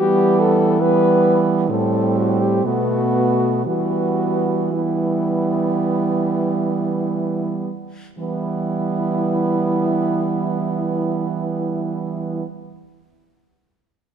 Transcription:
0, 0, Header, 1, 5, 480
1, 0, Start_track
1, 0, Key_signature, 1, "minor"
1, 0, Tempo, 810811
1, 475, Tempo, 892857
1, 955, Tempo, 946372
1, 1435, Tempo, 1015228
1, 1915, Tempo, 1092896
1, 1916, Time_signature, 4, 2, 24, 8
1, 2875, Tempo, 1158301
1, 4315, Tempo, 1096892
1, 6427, End_track
2, 0, Start_track
2, 0, Title_t, "French horn"
2, 0, Program_c, 0, 60
2, 0, Note_on_c, 0, 67, 95
2, 236, Note_on_c, 0, 69, 82
2, 245, Note_off_c, 0, 67, 0
2, 477, Note_on_c, 0, 71, 86
2, 485, Note_off_c, 0, 69, 0
2, 796, Note_off_c, 0, 71, 0
2, 959, Note_on_c, 0, 69, 69
2, 1196, Note_on_c, 0, 66, 60
2, 1204, Note_off_c, 0, 69, 0
2, 1320, Note_on_c, 0, 67, 65
2, 1327, Note_off_c, 0, 66, 0
2, 1439, Note_on_c, 0, 66, 67
2, 1447, Note_off_c, 0, 67, 0
2, 1909, Note_off_c, 0, 66, 0
2, 1912, Note_on_c, 0, 66, 63
2, 2390, Note_on_c, 0, 64, 46
2, 2397, Note_off_c, 0, 66, 0
2, 3600, Note_off_c, 0, 64, 0
2, 3844, Note_on_c, 0, 64, 57
2, 5676, Note_off_c, 0, 64, 0
2, 6427, End_track
3, 0, Start_track
3, 0, Title_t, "French horn"
3, 0, Program_c, 1, 60
3, 0, Note_on_c, 1, 59, 62
3, 453, Note_off_c, 1, 59, 0
3, 481, Note_on_c, 1, 59, 57
3, 949, Note_off_c, 1, 59, 0
3, 954, Note_on_c, 1, 60, 51
3, 1440, Note_on_c, 1, 59, 47
3, 1447, Note_off_c, 1, 60, 0
3, 1911, Note_off_c, 1, 59, 0
3, 1914, Note_on_c, 1, 59, 41
3, 2377, Note_off_c, 1, 59, 0
3, 2387, Note_on_c, 1, 59, 42
3, 3646, Note_off_c, 1, 59, 0
3, 3850, Note_on_c, 1, 59, 50
3, 5683, Note_off_c, 1, 59, 0
3, 6427, End_track
4, 0, Start_track
4, 0, Title_t, "French horn"
4, 0, Program_c, 2, 60
4, 0, Note_on_c, 2, 55, 56
4, 454, Note_off_c, 2, 55, 0
4, 477, Note_on_c, 2, 55, 60
4, 946, Note_off_c, 2, 55, 0
4, 956, Note_on_c, 2, 55, 53
4, 1435, Note_on_c, 2, 57, 50
4, 1442, Note_off_c, 2, 55, 0
4, 1914, Note_off_c, 2, 57, 0
4, 1917, Note_on_c, 2, 55, 38
4, 2379, Note_off_c, 2, 55, 0
4, 2385, Note_on_c, 2, 55, 45
4, 3645, Note_off_c, 2, 55, 0
4, 3843, Note_on_c, 2, 55, 43
4, 5675, Note_off_c, 2, 55, 0
4, 6427, End_track
5, 0, Start_track
5, 0, Title_t, "French horn"
5, 0, Program_c, 3, 60
5, 0, Note_on_c, 3, 52, 65
5, 957, Note_on_c, 3, 45, 54
5, 965, Note_off_c, 3, 52, 0
5, 1433, Note_off_c, 3, 45, 0
5, 1436, Note_on_c, 3, 47, 51
5, 1917, Note_on_c, 3, 52, 42
5, 1924, Note_off_c, 3, 47, 0
5, 3663, Note_off_c, 3, 52, 0
5, 3847, Note_on_c, 3, 52, 45
5, 5679, Note_off_c, 3, 52, 0
5, 6427, End_track
0, 0, End_of_file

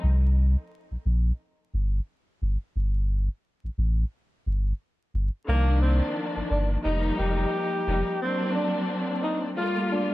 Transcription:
0, 0, Header, 1, 4, 480
1, 0, Start_track
1, 0, Tempo, 681818
1, 20, Time_signature, 4, 2, 24, 8
1, 7132, End_track
2, 0, Start_track
2, 0, Title_t, "Tenor saxophone"
2, 0, Program_c, 0, 66
2, 3864, Note_on_c, 0, 58, 117
2, 4078, Note_off_c, 0, 58, 0
2, 4092, Note_on_c, 0, 60, 83
2, 4312, Note_off_c, 0, 60, 0
2, 4575, Note_on_c, 0, 62, 81
2, 4701, Note_off_c, 0, 62, 0
2, 4812, Note_on_c, 0, 63, 94
2, 5031, Note_off_c, 0, 63, 0
2, 5058, Note_on_c, 0, 67, 94
2, 5751, Note_off_c, 0, 67, 0
2, 5782, Note_on_c, 0, 60, 103
2, 5997, Note_off_c, 0, 60, 0
2, 6017, Note_on_c, 0, 62, 87
2, 6234, Note_off_c, 0, 62, 0
2, 6494, Note_on_c, 0, 63, 89
2, 6621, Note_off_c, 0, 63, 0
2, 6738, Note_on_c, 0, 65, 85
2, 6955, Note_off_c, 0, 65, 0
2, 6982, Note_on_c, 0, 62, 87
2, 7132, Note_off_c, 0, 62, 0
2, 7132, End_track
3, 0, Start_track
3, 0, Title_t, "String section"
3, 0, Program_c, 1, 48
3, 3849, Note_on_c, 1, 51, 105
3, 3853, Note_on_c, 1, 53, 97
3, 3859, Note_on_c, 1, 58, 94
3, 3863, Note_on_c, 1, 62, 118
3, 4749, Note_off_c, 1, 51, 0
3, 4751, Note_off_c, 1, 53, 0
3, 4754, Note_off_c, 1, 58, 0
3, 4756, Note_off_c, 1, 62, 0
3, 4808, Note_on_c, 1, 53, 103
3, 4814, Note_on_c, 1, 55, 88
3, 4819, Note_on_c, 1, 58, 97
3, 4823, Note_on_c, 1, 63, 112
3, 5485, Note_off_c, 1, 53, 0
3, 5488, Note_off_c, 1, 55, 0
3, 5490, Note_off_c, 1, 58, 0
3, 5492, Note_off_c, 1, 63, 0
3, 5530, Note_on_c, 1, 53, 81
3, 5536, Note_on_c, 1, 55, 78
3, 5540, Note_on_c, 1, 58, 76
3, 5545, Note_on_c, 1, 63, 88
3, 5759, Note_off_c, 1, 53, 0
3, 5761, Note_off_c, 1, 55, 0
3, 5764, Note_off_c, 1, 58, 0
3, 5766, Note_off_c, 1, 63, 0
3, 5780, Note_on_c, 1, 54, 106
3, 5785, Note_on_c, 1, 58, 97
3, 5790, Note_on_c, 1, 60, 101
3, 5795, Note_on_c, 1, 62, 120
3, 6675, Note_off_c, 1, 54, 0
3, 6677, Note_off_c, 1, 58, 0
3, 6680, Note_off_c, 1, 60, 0
3, 6682, Note_off_c, 1, 62, 0
3, 6725, Note_on_c, 1, 55, 98
3, 6731, Note_on_c, 1, 57, 91
3, 6736, Note_on_c, 1, 58, 95
3, 6741, Note_on_c, 1, 65, 114
3, 7132, Note_off_c, 1, 55, 0
3, 7132, Note_off_c, 1, 57, 0
3, 7132, Note_off_c, 1, 58, 0
3, 7132, Note_off_c, 1, 65, 0
3, 7132, End_track
4, 0, Start_track
4, 0, Title_t, "Sub bass"
4, 0, Program_c, 2, 38
4, 23, Note_on_c, 2, 36, 115
4, 393, Note_off_c, 2, 36, 0
4, 641, Note_on_c, 2, 34, 47
4, 681, Note_off_c, 2, 34, 0
4, 743, Note_on_c, 2, 34, 95
4, 927, Note_off_c, 2, 34, 0
4, 1223, Note_on_c, 2, 31, 99
4, 1407, Note_off_c, 2, 31, 0
4, 1702, Note_on_c, 2, 31, 98
4, 1808, Note_off_c, 2, 31, 0
4, 1941, Note_on_c, 2, 31, 110
4, 2312, Note_off_c, 2, 31, 0
4, 2561, Note_on_c, 2, 33, 49
4, 2601, Note_off_c, 2, 33, 0
4, 2660, Note_on_c, 2, 33, 100
4, 2846, Note_off_c, 2, 33, 0
4, 3142, Note_on_c, 2, 31, 95
4, 3327, Note_off_c, 2, 31, 0
4, 3620, Note_on_c, 2, 31, 94
4, 3727, Note_off_c, 2, 31, 0
4, 3860, Note_on_c, 2, 36, 104
4, 4231, Note_off_c, 2, 36, 0
4, 4480, Note_on_c, 2, 31, 49
4, 4520, Note_off_c, 2, 31, 0
4, 4581, Note_on_c, 2, 31, 89
4, 4766, Note_off_c, 2, 31, 0
4, 4821, Note_on_c, 2, 29, 108
4, 5006, Note_off_c, 2, 29, 0
4, 5061, Note_on_c, 2, 29, 97
4, 5246, Note_off_c, 2, 29, 0
4, 5542, Note_on_c, 2, 29, 96
4, 5648, Note_off_c, 2, 29, 0
4, 7132, End_track
0, 0, End_of_file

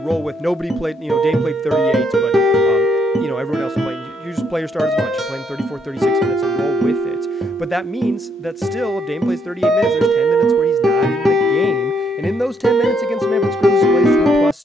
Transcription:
0, 0, Header, 1, 2, 480
1, 0, Start_track
1, 0, Tempo, 608519
1, 1038, Time_signature, 4, 2, 24, 8
1, 6794, Tempo, 601805
1, 11495, End_track
2, 0, Start_track
2, 0, Title_t, "Steel-string acoustic guitar"
2, 0, Program_c, 0, 25
2, 0, Note_on_c, 0, 64, 40
2, 81, Note_on_c, 0, 43, 59
2, 522, Note_off_c, 0, 43, 0
2, 551, Note_on_c, 0, 60, 50
2, 864, Note_on_c, 0, 70, 47
2, 998, Note_off_c, 0, 60, 0
2, 1051, Note_on_c, 0, 48, 68
2, 1052, Note_off_c, 0, 70, 0
2, 1055, Note_on_c, 0, 70, 44
2, 1079, Note_off_c, 0, 64, 0
2, 1345, Note_off_c, 0, 70, 0
2, 1348, Note_on_c, 0, 70, 47
2, 1349, Note_on_c, 0, 75, 78
2, 1488, Note_off_c, 0, 48, 0
2, 1513, Note_off_c, 0, 75, 0
2, 1525, Note_off_c, 0, 70, 0
2, 1527, Note_on_c, 0, 60, 57
2, 1528, Note_on_c, 0, 72, 72
2, 1681, Note_off_c, 0, 72, 0
2, 1685, Note_on_c, 0, 70, 75
2, 1844, Note_on_c, 0, 67, 75
2, 1967, Note_off_c, 0, 60, 0
2, 1992, Note_off_c, 0, 70, 0
2, 2002, Note_on_c, 0, 70, 77
2, 2010, Note_on_c, 0, 43, 63
2, 2449, Note_off_c, 0, 43, 0
2, 2484, Note_off_c, 0, 67, 0
2, 2484, Note_on_c, 0, 60, 56
2, 2785, Note_on_c, 0, 64, 44
2, 2926, Note_off_c, 0, 60, 0
2, 2945, Note_off_c, 0, 64, 0
2, 2967, Note_on_c, 0, 48, 67
2, 2979, Note_on_c, 0, 64, 49
2, 3408, Note_off_c, 0, 48, 0
2, 3451, Note_on_c, 0, 60, 56
2, 3782, Note_on_c, 0, 75, 82
2, 3890, Note_off_c, 0, 60, 0
2, 3924, Note_off_c, 0, 70, 0
2, 3926, Note_on_c, 0, 43, 54
2, 3931, Note_on_c, 0, 72, 87
2, 3933, Note_off_c, 0, 75, 0
2, 4087, Note_off_c, 0, 72, 0
2, 4087, Note_on_c, 0, 70, 75
2, 4368, Note_off_c, 0, 43, 0
2, 4412, Note_on_c, 0, 60, 48
2, 4697, Note_off_c, 0, 64, 0
2, 4707, Note_on_c, 0, 64, 41
2, 4745, Note_on_c, 0, 67, 64
2, 4850, Note_off_c, 0, 60, 0
2, 4866, Note_off_c, 0, 64, 0
2, 4885, Note_off_c, 0, 70, 0
2, 4894, Note_off_c, 0, 67, 0
2, 4901, Note_on_c, 0, 43, 70
2, 4905, Note_on_c, 0, 65, 64
2, 5068, Note_on_c, 0, 67, 98
2, 5185, Note_off_c, 0, 65, 0
2, 5194, Note_on_c, 0, 65, 44
2, 5334, Note_off_c, 0, 43, 0
2, 5372, Note_on_c, 0, 59, 54
2, 5808, Note_off_c, 0, 59, 0
2, 5845, Note_on_c, 0, 43, 58
2, 6013, Note_off_c, 0, 67, 0
2, 6284, Note_off_c, 0, 43, 0
2, 6323, Note_on_c, 0, 59, 52
2, 6761, Note_off_c, 0, 59, 0
2, 6784, Note_off_c, 0, 65, 0
2, 6796, Note_on_c, 0, 43, 73
2, 6801, Note_on_c, 0, 67, 45
2, 7241, Note_off_c, 0, 43, 0
2, 7277, Note_on_c, 0, 59, 59
2, 7601, Note_off_c, 0, 67, 0
2, 7604, Note_on_c, 0, 75, 92
2, 7722, Note_off_c, 0, 59, 0
2, 7759, Note_on_c, 0, 70, 78
2, 7762, Note_off_c, 0, 75, 0
2, 7767, Note_on_c, 0, 43, 61
2, 7899, Note_off_c, 0, 70, 0
2, 7908, Note_on_c, 0, 70, 88
2, 8208, Note_off_c, 0, 43, 0
2, 8238, Note_on_c, 0, 59, 51
2, 8556, Note_off_c, 0, 70, 0
2, 8568, Note_on_c, 0, 67, 71
2, 8684, Note_off_c, 0, 59, 0
2, 8717, Note_on_c, 0, 63, 77
2, 8726, Note_off_c, 0, 67, 0
2, 8727, Note_on_c, 0, 48, 67
2, 8880, Note_off_c, 0, 63, 0
2, 8898, Note_on_c, 0, 67, 80
2, 9021, Note_on_c, 0, 64, 44
2, 9168, Note_off_c, 0, 48, 0
2, 9196, Note_off_c, 0, 64, 0
2, 9206, Note_on_c, 0, 64, 60
2, 9647, Note_off_c, 0, 64, 0
2, 9682, Note_on_c, 0, 43, 59
2, 9851, Note_off_c, 0, 67, 0
2, 10009, Note_on_c, 0, 70, 85
2, 10125, Note_off_c, 0, 43, 0
2, 10161, Note_on_c, 0, 64, 55
2, 10179, Note_off_c, 0, 70, 0
2, 10179, Note_on_c, 0, 72, 75
2, 10464, Note_on_c, 0, 67, 45
2, 10603, Note_off_c, 0, 64, 0
2, 10631, Note_on_c, 0, 43, 66
2, 10636, Note_off_c, 0, 67, 0
2, 10636, Note_on_c, 0, 67, 42
2, 10788, Note_off_c, 0, 67, 0
2, 10797, Note_on_c, 0, 67, 79
2, 10809, Note_off_c, 0, 72, 0
2, 10941, Note_on_c, 0, 59, 46
2, 10953, Note_on_c, 0, 65, 81
2, 11077, Note_off_c, 0, 43, 0
2, 11109, Note_off_c, 0, 59, 0
2, 11119, Note_on_c, 0, 59, 55
2, 11133, Note_on_c, 0, 63, 71
2, 11275, Note_off_c, 0, 65, 0
2, 11286, Note_off_c, 0, 63, 0
2, 11296, Note_on_c, 0, 62, 79
2, 11437, Note_off_c, 0, 67, 0
2, 11495, Note_off_c, 0, 59, 0
2, 11495, Note_off_c, 0, 62, 0
2, 11495, End_track
0, 0, End_of_file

